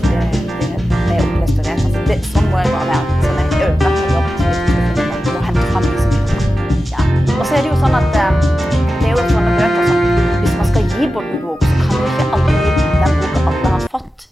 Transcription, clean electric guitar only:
X:1
M:4/4
L:1/16
Q:"Swing 16ths" 1/4=104
K:Fmix
V:1 name="Clean electric guitar"
[F,B,DG] z2 [B,DG] z2 [F,B,DG] z [F,B,DG] z2 [B,DG] z [B,DG] z2 | [E,A,CF] z2 [A,CF] z2 [E,A,CF] z [E,A,CF] z2 [A,CF] z [A,CF] z2 | [F,B,DG] z2 [B,DG] z2 [F,B,DG] z [F,B,DG] z2 [B,DG] z [B,DG] z2 | [F,CEA] z2 [CEA] z2 [F,CEA] z [F,CEA] z2 [CEA] z [CEA] z2 |
[F,B,DG] z2 [B,DG] z2 [F,B,DG] z [F,B,DG] z2 [B,DG] z [B,DG] z2 | [F,CEA] z2 [CEA] z2 [F,CEA] z [F,CEA] z2 [CEA] z [CEA] z2 |]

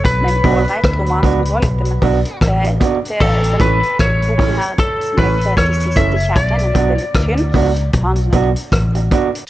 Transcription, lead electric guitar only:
X:1
M:4/4
L:1/8
Q:"Swing 16ths" 1/4=76
K:Bm
V:1 name="Lead electric guitar"
B6 z2 | A B c2 A B c e | d4 z4 |]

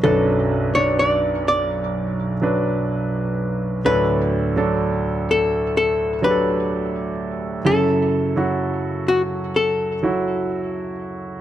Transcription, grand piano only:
X:1
M:4/4
L:1/16
Q:1/4=63
K:Bm
V:1 name="Grand piano"
[F,DB]3 [F,Dd]6- [F,Dd] [F,DB]6 | [F,DA]3 [F,DA]6- [F,DA] [F,DGA]6 | [F,EA]3 [F,EF]6- [F,EF] [F,EF]6 |]
V:2 name="Grand piano" clef=bass
[B,,,F,,]16 | [D,,A,,]16 | [F,,C,]16 |]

